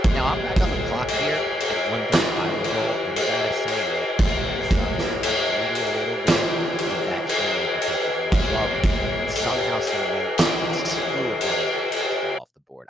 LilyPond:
\new DrumStaff \with { instrumentName = "Drums" } \drummode { \time 4/4 \tempo 4 = 58 <cymc bd>8 <cymc bd>8 cymc8 cymc8 <cymc sn>8 cymc8 cymc8 cymc8 | <cymc bd>8 <cymc bd>16 sn16 cymc8 cymc8 <cymc sn>8 cymc8 cymc8 cymc8 | <cymc bd>8 <cymc bd>8 cymc8 cymc8 <cymc sn>8 cymc8 cymc8 cymc8 | }